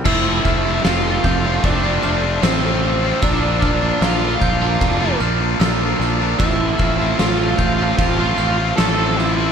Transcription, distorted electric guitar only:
\new Staff \with { instrumentName = "Distorted electric guitar" } { \time 4/4 \key f \major \tempo 4 = 76 <f a c' f'>8 <f a c' f'>16 <a c' f'>16 <f a c' f'>8 <f a c' f'>16 <a c' f'>8 <a c' f'>16 <f a c' f'>16 <a c' f'>16 <f a c' f'>16 <a c' f'>8 <a c' f'>16 | <bes, f bes d' f'>8 <f bes d' f'>16 <bes d' f'>16 <bes, f bes d' f'>8 <f bes d' f'>16 <bes d' f'>8 <bes d' f'>16 <f bes d' f'>16 <bes d' f'>16 <bes, f bes d' f'>16 <bes d' f'>8 <bes d' f'>16 | <a, f a c' f'>8 <f a c' f'>16 <a c' f'>16 <a, f a c' f'>8 <f a c' f'>16 <a c' f'>8 <a c' f'>16 <f a c' f'>16 <a c' f'>16 <a, f a c' f'>16 <a c' f'>8 <a c' f'>16 | }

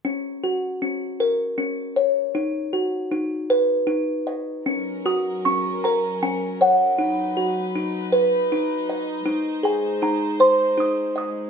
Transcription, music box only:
\new Staff \with { instrumentName = "Music box" } { \time 3/4 \key fis \major \tempo 4 = 78 << { r2. | r2. | r8 dis'''8 cis'''8 ais''8 gis''8 fis''8~ | fis''4. r4. |
r8 gis''8 ais''8 bis''8 dis'''8 dis'''8 | } \\ { cis'8 fis'8 cis'8 ais'8 cis'8 cis''8 | dis'8 fis'8 dis'8 b'8 dis'8 dis''8 | cis'8 fis'8 cis'8 ais'8 cis'8 cis''8 | dis'8 fis'8 dis'8 b'8 dis'8 dis''8 |
dis'8 gis'8 dis'8 bis'8 dis'8 dis''8 | } >> }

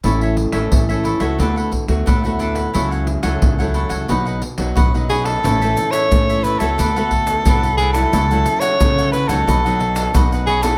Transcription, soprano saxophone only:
\new Staff \with { instrumentName = "Soprano saxophone" } { \time 4/4 \key a \major \tempo 4 = 89 r1 | r2. r8 gis'16 a'16~ | a'8. cis''8. b'16 a'4.~ a'16 gis'16 a'16~ | a'8. cis''8. b'16 a'4~ a'16 r8 gis'16 a'16 | }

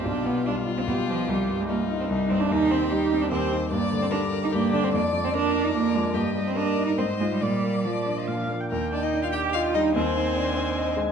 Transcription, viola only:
\new Staff \with { instrumentName = "Viola" } { \time 3/4 \key c \minor \tempo 4 = 147 f'2 g'4 | g'4 f'4 ees'4~ | ees'4 g'4 g'4 | \key ees \major d''4 d''4 d''4 |
d''4 d''4 d''4 | ees''2 ees''4 | d''4 d''8. ees''16 f''8. g''16 | g''2. |
aes''2. | }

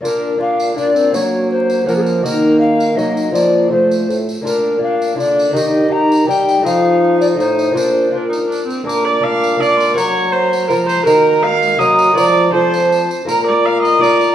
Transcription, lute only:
<<
  \new Staff \with { instrumentName = "Lute" } { \time 3/4 \key bes \major \tempo 4 = 163 <bes d' f'>4 <bes d' f'>4 <bes d' f'>4 | <bes des' ges'>2 <bes des' ges''>4 | <bes ees' ges'>2 <bes ees' ges'>4 | <bes c' f'>4 <a c' f'>2 |
<bes d' f'>4 <bes d' f'>4 <bes d' f'>4 | <bes ees' g'>4 <bes ees' g'>4 <bes ees' g'>4 | <a ees' f'>2 <a ees' f'>4 | <bes d' f'>4 <bes d' f'>2 |
<bes d' bes'>4 <bes d' bes'>4 <bes d' bes'>4 | <bes bes' ges''>2. | <bes ges' bes'>2 <bes ges' bes'>4 | <bes f' bes'>4 <c' f' a'>2 |
<bes f' bes'>2 <bes f' bes'>4 | }
  \new Staff \with { instrumentName = "Lute" } { \clef bass \time 3/4 \key bes \major bes,2. | ges2 f4 | ees2 ges4 | f4 f4 a,8 r8 |
bes,2 d4 | ees2 g4 | f2 a,4 | bes,2~ bes,8 r8 |
bes,2. | ges2 f4 | ees2 ges4 | f4 f4. r8 |
bes,2. | }
>>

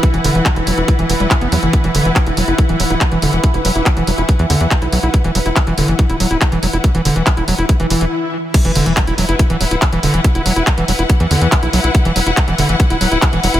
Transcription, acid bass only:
\new Staff \with { instrumentName = "Acid bass" } { \clef bass \time 4/4 \key c \lydian \tempo 4 = 141 r16 e16 d16 e16 r16 e'16 fis16 e'16 r16 e16 e16 g16 r16 b16 fis16 e16 | r16 e16 d16 e16 r16 e'16 fis16 e'16 r16 e16 fis16 e'16 r16 e16 d16 e16 | r16 e'16 fis16 e'16 r16 e16 fis16 e'16 r16 e16 d16 e16 r16 e'16 fis16 e'16 | r16 e16 fis16 e'16 r16 e16 d16 e16 r16 e'16 fis16 e'16 r16 e16 fis16 e'16 |
r16 e16 d16 e16 r16 e'16 fis16 e'16 r16 e16 e16 e16 r4 | r16 e16 d16 e16 r16 e'16 fis16 e'16 r16 e16 fis16 e'16 r16 e16 d16 e16 | r16 e'16 fis16 e'16 r16 e16 fis16 e'16 r16 e16 d16 e16 r16 e'16 fis16 e'16 | r16 e16 fis16 e'16 r16 e16 d16 e16 r16 e'16 fis16 e'16 r16 e16 fis16 e'16 | }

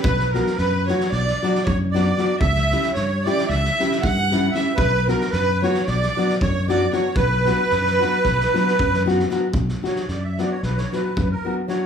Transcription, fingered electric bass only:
\new Staff \with { instrumentName = "Fingered electric bass" } { \clef bass \time 9/8 \key b \minor \tempo 4. = 76 b,,4 fis,4 b,,8 r8 fis,4. | cis,4 g,4 cis,8 r8 g,4. | b,,4 fis,4 b,,8 r8 fis,4. | b,,4 fis,4 b,,8 r8 fis,4. |
b,,8 r8 fis,4 b,,8 r8 fis,8 r4 | }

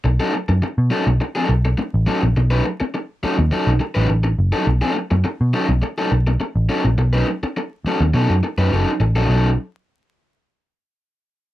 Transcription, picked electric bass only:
\new Staff \with { instrumentName = "Picked electric bass" } { \clef bass \time 4/4 \key b \mixolydian \tempo 4 = 104 b,,16 r8 fis,16 r16 b,16 r16 b,,16 r8 b,,8 r16 a,,16 r16 ais,,16 | b,,8 r4 r16 dis,16 r16 b,,16 r16 a,,16 a,,8 fis,,16 r16 | b,,16 r8 fis,16 r16 b,16 r16 b,,16 r8 b,,8 r16 a,,16 r16 ais,,16 | b,,8 r4 r16 dis,16 b,16 fis,16 r16 fis,16 fis,,16 r16 a,,16 ais,,16 |
b,,8 r2. r8 | }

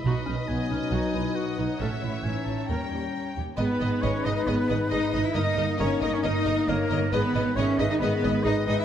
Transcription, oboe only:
\new Staff \with { instrumentName = "Oboe" } { \time 4/4 \key b \mixolydian \tempo 4 = 136 b''4 gis''2 fis''4~ | fis''4 gis''8 a''8 ais''4. r8 | \key gis \minor b'4 cis''8 dis''16 dis''16 b'4 dis''8 dis''16 e''16 | dis''4 cis''8 dis''16 cis''16 dis''4 ais'4 |
b'4 cis''8 dis''16 dis''16 b'4 dis''8 dis''16 e''16 | }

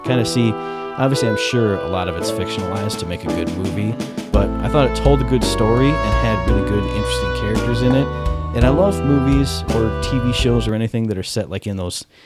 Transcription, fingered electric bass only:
\new Staff \with { instrumentName = "Fingered electric bass" } { \clef bass \time 6/8 \key e \dorian \tempo 4. = 56 r2. | r2. | a,,4. fis,,8 a,,8 ais,,8 | b,,4. a,,8 d,8 ees,8 |
e,4. d,8 g,,8 gis,,8 | }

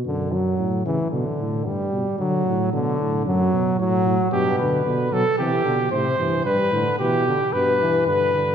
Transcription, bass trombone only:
\new Staff \with { instrumentName = "Bass trombone" } { \clef bass \time 4/4 \key g \major \tempo 4 = 112 fis,4 a,8 cis8 b,8 a,8 g,8 b,8 | d8 a,8 b,8 a,8 fis,8 b,8 a,8 a,8 | g,8 d8 b,8 b,8 c8 b,8 a,8 g,8 | g,8 a,8 b,8 r8 g,4 g,4 | }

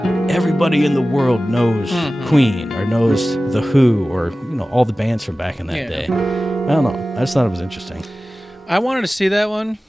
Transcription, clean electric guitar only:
\new Staff \with { instrumentName = "Clean electric guitar" } { \time 4/4 \key fis \major \tempo 4 = 79 fis8 ais8 gis'8 eis'8 gis'8 eis'8 ais8 eis'8 | r1 | r1 | }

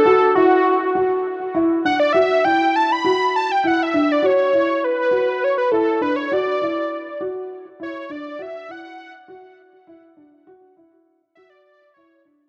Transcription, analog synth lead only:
\new Staff \with { instrumentName = "Analog synth lead" } { \time 7/8 \key d \major \tempo 4 = 101 a'8 fis'4 r4. fis''16 d''16 | e''8 g''8 a''16 b''8. a''16 g''16 fis''16 e''8 d''16 | cis''4 b'4 cis''16 b'16 a'8 b'16 cis''16 | d''4. r4 cis''8 d''8 |
e''8 fis''16 fis''8 r2 r16 | r4. e''16 d''16 d''8 cis''8 r8 | }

